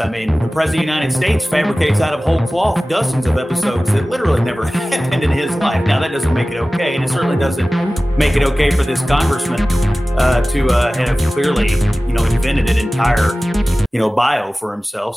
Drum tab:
HH |----------------|----------------|----------------|----------------|
BD |o---o---o---o---|o---o---o---o---|o---o---o---o---|o---o---o---o---|

HH |x-oxx-oxxxoxxxox|xxoxx-oxxxoxxxox|x-oxx-oxxxoxxxox|
BD |o---o---o---o---|o---o---o---o---|o---o---o---o---|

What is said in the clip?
I mean, the President of the United States fabricates out of whole cloth dozens of episodes that literally never happened in his life. Now, that doesn't make it okay. And it certainly doesn't make it okay for this congressman uh, to uh, have clearly, you know, invented an entire, you know, bio for himself.